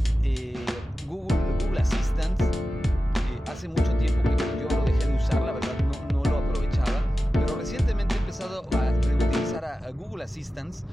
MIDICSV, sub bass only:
0, 0, Header, 1, 2, 480
1, 0, Start_track
1, 0, Key_signature, -1, "minor"
1, 0, Tempo, 618557
1, 1008, Time_signature, 4, 2, 24, 8
1, 7442, End_track
2, 0, Start_track
2, 0, Title_t, "Sub bass"
2, 0, Program_c, 0, 38
2, 0, Note_on_c, 0, 33, 103
2, 258, Note_off_c, 0, 33, 0
2, 1010, Note_on_c, 0, 26, 105
2, 1351, Note_off_c, 0, 26, 0
2, 1388, Note_on_c, 0, 29, 94
2, 1833, Note_off_c, 0, 29, 0
2, 1862, Note_on_c, 0, 26, 87
2, 1959, Note_off_c, 0, 26, 0
2, 2105, Note_on_c, 0, 29, 49
2, 2147, Note_off_c, 0, 29, 0
2, 2210, Note_on_c, 0, 29, 99
2, 2551, Note_off_c, 0, 29, 0
2, 2932, Note_on_c, 0, 34, 103
2, 3379, Note_off_c, 0, 34, 0
2, 3651, Note_on_c, 0, 33, 103
2, 4099, Note_off_c, 0, 33, 0
2, 4851, Note_on_c, 0, 26, 107
2, 5191, Note_off_c, 0, 26, 0
2, 5228, Note_on_c, 0, 29, 93
2, 5673, Note_off_c, 0, 29, 0
2, 5702, Note_on_c, 0, 26, 91
2, 5799, Note_off_c, 0, 26, 0
2, 5945, Note_on_c, 0, 29, 51
2, 5987, Note_off_c, 0, 29, 0
2, 6050, Note_on_c, 0, 29, 100
2, 6391, Note_off_c, 0, 29, 0
2, 6771, Note_on_c, 0, 34, 101
2, 7219, Note_off_c, 0, 34, 0
2, 7442, End_track
0, 0, End_of_file